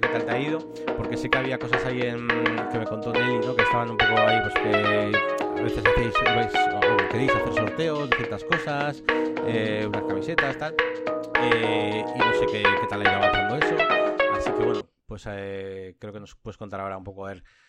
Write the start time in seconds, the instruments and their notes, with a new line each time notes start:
Already playing: fm electric piano B2 B3 D#4 A#4
0.02 fm electric piano B2 B3 D#4 A#4, finger snap, cross-stick, high conga, shaker
0.19 sub bass B1, high conga, shaker
0.31 kick, low conga, shaker
0.48 high conga, shaker
0.59 sub bass A#1, shaker
0.76 shaker
0.87 sub bass B1, fm electric piano B2 B3 D#4 A#4, kick, low conga, shaker
1.04 high conga, shaker
1.16 shaker
1.33 finger snap, kick, cross-stick, high conga, shaker
1.45 kick, shaker
1.60 high conga, shaker
1.73 sub bass C#2, finger snap, cross-stick, low conga, shaker
1.89 high conga, shaker
2.01 sub bass D#2, kick, shaker
2.18 shaker
2.28 fm electric piano B2 B3 D#4 A#4, finger snap, cross-stick, high conga, shaker
2.46 sub bass D#2, finger snap, cross-stick, high conga, shaker
2.57 fm electric piano F#5, kick, low conga, shaker
2.74 sub bass B1, high conga, shaker
2.86 fm electric piano D#5, shaker
3.02 sub bass D#1, shaker
3.13 sub bass E1, fm electric piano E3 D#4 F#4 G#4, synth pluck B4, kick, shaker
3.30 shaker
3.42 open hi-hat, shaker
3.59 synth pluck B4, finger snap, kick, cross-stick, shaker
3.71 kick, shaker
3.87 shaker
3.99 sub bass D#1, synth pluck F#5, finger snap, cross-stick, shaker
4.16 synth pluck D#5, shaker
4.27 sub bass E1, synth pluck F#5, kick, shaker
4.44 shaker
4.55 fm electric piano E3 D#4 F#4 G#4, finger snap, cross-stick, shaker
4.72 sub bass F#1, synth pluck E5, shaker
4.83 sub bass F#1, fm electric piano E3 D#4 F#4 G#4, synth pluck D#5, kick, shaker
5.01 shaker
5.12 sub bass E1, synth pluck C#5, shaker
5.29 shaker
5.40 sub bass E1, fm electric piano E3 D#4 F#4 G#4, kick, shaker
5.56 shaker
5.69 open hi-hat, shaker
5.85 synth pluck B4, finger snap, kick, cross-stick, shaker
5.97 kick, shaker
6.13 synth pluck D#5, shaker
6.26 sub bass D#1, synth pluck F#5, finger snap, cross-stick, shaker
6.42 shaker
6.54 sub bass E1, synth pluck F#5, kick, shaker
6.70 shaker
6.81 fm electric piano E3 D#4 F#4 G#4, synth pluck B4, finger snap, cross-stick, shaker
6.99 sub bass F#1, finger snap, cross-stick, shaker
7.09 sub bass F#1, fm electric piano E3 D#4 F#4 G#4, kick, shaker
7.27 synth pluck C#5, shaker
7.38 sub bass B1, fm electric piano B2 B3 D#4 A#4, shaker
7.55 synth pluck D#5, shaker
7.67 kick, shaker
7.83 shaker
7.95 open hi-hat, shaker
8.12 finger snap, kick, cross-stick, shaker
8.24 kick, shaker
8.40 shaker
8.52 sub bass A#1, finger snap, cross-stick, shaker
8.69 shaker
8.80 sub bass G#1, kick, shaker
8.97 shaker
9.08 fm electric piano B2 B3 D#4 A#4, finger snap, cross-stick, shaker
9.25 sub bass A#1, shaker
9.36 sub bass B1, fm electric piano B2 B3 D#4 A#4, kick, shaker
9.54 shaker
9.65 sub bass B1, shaker
9.82 shaker
9.92 sub bass B1, fm electric piano B2 B3 D#4 A#4, kick, shaker
10.09 shaker
10.22 shaker
10.38 finger snap, kick, cross-stick, shaker
10.50 kick, shaker
10.66 shaker
10.79 sub bass G#1, fm electric piano B4, finger snap, cross-stick, shaker
10.95 shaker
11.06 sub bass A#1, fm electric piano D#5, kick, shaker
11.23 shaker
11.34 fm electric piano B2 B3 D#4 A#4 G#5, finger snap, cross-stick, shaker
11.51 sub bass B1, finger snap, cross-stick, shaker
11.62 sub bass B1, fm electric piano B2 B3 D#4 A#4 F#5, kick, shaker
11.80 shaker
11.91 sub bass A#1, fm electric piano A#5, shaker
12.08 shaker
12.19 sub bass E1, fm electric piano E3 D#4 F#4 G#4, synth pluck B4, kick, low conga, shaker
12.36 high conga, shaker
12.48 open hi-hat, shaker
12.65 synth pluck B4, finger snap, kick, cross-stick, shaker
12.77 kick, shaker
12.92 high conga, shaker
13.05 sub bass D#1, synth pluck F#5, finger snap, cross-stick, low conga, shaker
13.21 synth pluck D#5, high conga, shaker
13.33 sub bass E1, synth pluck F#5, kick, shaker
13.50 shaker
13.60 fm electric piano E3 D#4 F#4 G#4, finger snap, cross-stick, high conga, shaker
13.78 sub bass F#1, synth pluck E5, high conga, shaker
13.89 sub bass F#1, fm electric piano E3 D#4 F#4 G#4, synth pluck D#5, kick, low conga, shaker
14.06 high conga, shaker
14.18 sub bass E1, synth pluck C#5, shaker
14.34 shaker
14.45 sub bass E1, fm electric piano E3 D#4 F#4 G#4, kick, low conga, shaker
14.62 high conga, shaker
14.74 open hi-hat, shaker